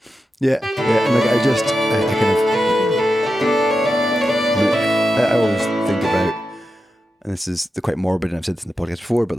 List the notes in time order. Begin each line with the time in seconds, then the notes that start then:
0.62 G4
0.74 A2 D3 A3 G4
0.78 E4 A4
1.06 C#5
1.20 A2 D3 A3 E4 D5
1.48 D3 A3 E4
1.57 C#5
1.64 A2 D3 A3 E4 D5
2.01 B4
2.07 A2 D3 A3 E4 A4
2.46 A4
2.51 A2 D3 A3 E4 B4
2.90 B4
2.96 A2 D3 A3 E4 A4
3.23 D3 A3 E4 G4
3.40 G2 D3 B3 D4 A4
3.70 C#5
3.83 G2 D3 B3 D4 D5
4.11 D3 B3 D4
4.21 C#5
4.27 G2 D3 B3 D4 D5
4.55 D3 B3 D4 D5
4.71 A2 E3 C#4 E4 E5
5.14 A2 E3 C#4 E4
5.42 E3 C#4 E4
5.58 A2 E3 C#4 E4
5.86 E3 C#4 E4
6.01 A2 E3 C#4 E4 A5